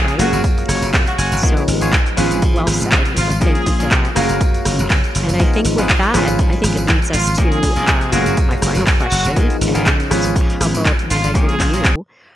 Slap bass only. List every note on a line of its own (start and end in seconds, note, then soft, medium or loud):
0.19 0.29 F#1 medium
0.33 0.41 F#1 medium
0.44 0.63 F#2 medium
0.69 0.79 F#1 loud
0.82 0.90 F#1 loud
0.93 1.03 F#2 medium
1.18 1.28 F#1 medium
1.32 1.40 F#1 medium
1.43 1.53 G#2 loud
1.68 1.78 G#1 loud
1.81 1.90 G#1 loud
1.93 2.03 G#2 medium
2.18 2.27 G#1 loud
2.31 2.39 G#1 loud
2.42 2.61 G#2 medium
2.67 2.77 G#1 loud
2.81 2.89 G#1 loud
2.92 3.02 G#2 medium
3.17 3.27 G#1 medium
3.30 3.38 G#1 medium
3.42 3.51 A#2 loud
3.66 3.76 A#1 loud
3.80 3.88 A#1 loud
3.91 4.01 A#2 medium
4.16 4.26 F#1 medium
4.30 4.38 F#1 medium
4.41 4.59 F#2 medium
4.66 4.75 F#1 loud
4.79 4.87 F#1 medium
4.90 5.00 F#2 medium
5.15 5.25 F#1 medium
5.29 5.37 F#1 medium
5.40 5.50 G#2 loud
5.65 5.75 G#1 loud
5.79 5.86 G#1 loud
5.90 5.99 G#2 medium
6.14 6.24 G#1 medium
6.28 6.36 G#1 medium
6.39 6.58 G#2 medium
6.64 6.74 G#1 loud
6.78 6.86 G#1 loud
6.89 6.99 G#2 medium
7.14 7.23 G#1 medium
7.27 7.35 G#1 medium
7.38 7.48 A#2 medium
7.63 7.73 A#1 loud
7.76 7.85 A#1 loud
7.88 7.98 A#2 medium
8.13 8.22 F#1 medium
8.26 8.34 F#1 medium
8.37 8.56 F#2 medium
8.62 8.72 F#1 loud
8.76 8.84 F#1 medium
8.87 8.97 F#2 medium
9.12 9.22 F#1 medium
9.25 9.33 F#1 medium
9.37 9.46 G#2 loud
9.61 9.71 G#1 loud
9.75 9.83 G#1 loud
9.86 9.96 G#2 medium
10.11 10.21 G#1 medium
10.24 10.33 G#1 loud
10.36 10.54 G#2 medium
10.61 10.70 G#1 loud
10.74 10.82 G#1 loud
10.85 10.95 G#2 medium
11.11 11.20 G#1 medium
11.24 11.32 G#1 medium
11.35 11.45 A#2 loud
11.60 11.70 A#1 loud
11.74 11.82 A#1 loud
11.85 11.94 A#2 medium